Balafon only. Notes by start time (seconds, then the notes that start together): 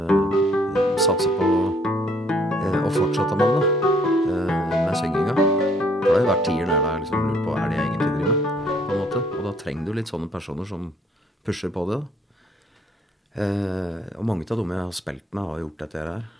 0.33 G4
0.75 B4
0.99 A4
1.19 G4
1.41 E4
2.96 F#4
3.39 B4
3.61 A4
3.82 G4
4.04 E4
4.72 E5
5.38 D5
5.60 C#5
6.05 B4
6.26 D5
6.70 A4
8.26 A4
8.69 C#5
8.89 B4
9.12 A4
9.31 G4